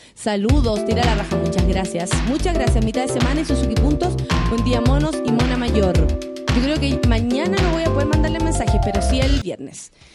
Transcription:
0.49 analog synth bass F1, kick, closed hi-hat
0.64 closed hi-hat
0.76 tine electric piano A3 F4 G4 E5, closed hi-hat
0.91 analog synth bass F2, closed hi-hat
1.03 kick, snare, clap, closed hi-hat
1.18 closed hi-hat
1.31 analog synth bass E2, tine electric piano A3 F4 G4 D5, closed hi-hat
1.46 closed hi-hat
1.58 analog synth bass E2, kick, closed hi-hat
1.73 closed hi-hat
1.85 closed hi-hat
2.00 closed hi-hat
2.12 kick, snare, clap, closed hi-hat
2.27 closed hi-hat
2.39 analog synth bass G1, closed hi-hat
2.55 tine electric piano A3 F4 G4 E5, closed hi-hat
2.67 analog synth bass C2, kick, closed hi-hat
2.82 closed hi-hat
2.94 tine electric piano C4 F4 A#4 D5, closed hi-hat
3.09 analog synth bass C3, closed hi-hat
3.21 kick, snare, clap, closed hi-hat
3.36 closed hi-hat
3.49 analog synth bass C2, tine electric piano C4 F4 A#4 D5, closed hi-hat
3.63 closed hi-hat
3.76 analog synth bass D2, kick, closed hi-hat
3.91 closed hi-hat
4.03 analog synth bass C2, closed hi-hat
4.19 closed hi-hat
4.31 analog synth bass A#1, tine electric piano C6, kick, snare, clap, closed hi-hat
4.46 closed hi-hat
4.58 analog synth bass A1, closed hi-hat
4.72 tine electric piano C4 F4 A#4 D5, closed hi-hat
4.86 analog synth bass D2, kick, closed hi-hat
5.00 closed hi-hat
5.13 tine electric piano C4 E4 F#4 D5, closed hi-hat
5.28 analog synth bass D3, closed hi-hat
5.40 kick, snare, clap, closed hi-hat
5.55 closed hi-hat
5.67 analog synth bass D2, tine electric piano C4 E4 F#4 C5, closed hi-hat
5.74 tine electric piano D5
5.83 closed hi-hat
5.95 analog synth bass D2, kick, closed hi-hat
6.09 closed hi-hat
6.22 closed hi-hat
6.36 closed hi-hat
6.49 kick, snare, clap, closed hi-hat
6.63 closed hi-hat
6.76 analog synth bass D2, closed hi-hat
6.91 tine electric piano C4 E4 F#4 D5, closed hi-hat
7.03 analog synth bass G1, kick, closed hi-hat
7.18 closed hi-hat
7.31 tine electric piano A3 F4 G4 C5, closed hi-hat
7.45 analog synth bass G2, closed hi-hat
7.58 kick, snare, clap, closed hi-hat
7.73 closed hi-hat
7.86 analog synth bass G1, tine electric piano A3 F4 G4 C5 C6, closed hi-hat
8.00 closed hi-hat
8.13 analog synth bass A1, tine electric piano A5, kick, closed hi-hat
8.27 closed hi-hat
8.40 analog synth bass G1, tine electric piano A5, closed hi-hat
8.55 tine electric piano F5, closed hi-hat
8.67 analog synth bass F1, tine electric piano E5 F5 A5, kick, closed hi-hat, high tom
8.83 tine electric piano D5 G5, closed hi-hat
8.95 analog synth bass C2, tine electric piano C5 E5 F5, closed hi-hat, mid tom
9.10 tine electric piano A4 D5, closed hi-hat, floor tom
9.22 analog synth bass F1, kick, closed hi-hat, crash
9.37 closed hi-hat

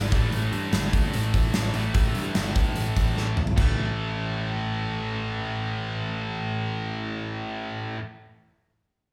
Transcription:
Already playing: picked electric bass G#1, distorted electric guitar D3 A3 D4
0.12 picked electric bass A1, distorted electric guitar A2 E3, kick, open hi-hat
0.16 distorted electric guitar A3
0.32 picked electric bass A1, open hi-hat
0.52 picked electric bass G2, open hi-hat
0.72 picked electric bass G1, snare, open hi-hat
0.93 kick, open hi-hat
1.14 picked electric bass A1, open hi-hat
1.34 picked electric bass A1, kick, open hi-hat
1.54 picked electric bass A1, snare, open hi-hat
1.74 picked electric bass A1, distorted electric guitar A2 E3, open hi-hat
1.78 distorted electric guitar A3
1.94 picked electric bass A1, kick, open hi-hat
2.15 picked electric bass G2, open hi-hat
2.35 picked electric bass G1, snare, open hi-hat
2.56 kick, open hi-hat
2.75 picked electric bass A1, open hi-hat
2.96 picked electric bass A1, kick, open hi-hat
3.17 picked electric bass A1, snare
3.37 picked electric bass A1, mid tom
3.47 floor tom
3.57 picked electric bass A1, distorted electric guitar A2 E3 A3, kick, floor tom, splash

